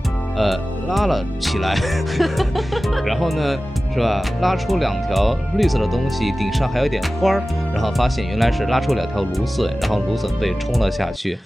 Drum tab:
HH |xxxxxx|xxxxxx|xxxxxx|xxxxxx|
CP |---x--|---x--|---x--|---x--|
BD |o-o--o|o-o--o|o-o--o|o----o|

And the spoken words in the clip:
呃拉了起来，然后呢。是吧？拉出两条绿色的东西，顶上还有点花儿，然后发现原来是拉出两条芦笋，然后芦笋被冲了下去。